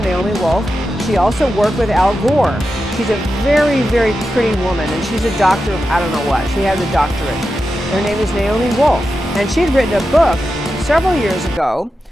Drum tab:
CC |x-x-x-x-|x-x-----|x-x-x-x-|x-x-x---|
HH |--------|--------|--------|--------|
SD |--o---o-|--o-o---|--o---o-|--o---oo|
T2 |--------|------o-|--------|--------|
FT |--------|-------o|--------|--------|
BD |o--oo--o|o--oo---|o---oo--|o---oo--|

CC |x-------|-------x|--------|--------|
HH |--o-o-o-|o-o-o-o-|--o-o-o-|o-o-o-o-|
SD |--o---o-|--o---o-|--o---o-|--o---o-|
T2 |--------|--------|--------|--------|
FT |--------|--------|--------|--------|
BD |o--oo--o|o--oo--o|---oo--o|o--oo--o|

CC |x-------|
HH |--o-o-o-|
SD |--o---o-|
T2 |--------|
FT |--------|
BD |o--oo--o|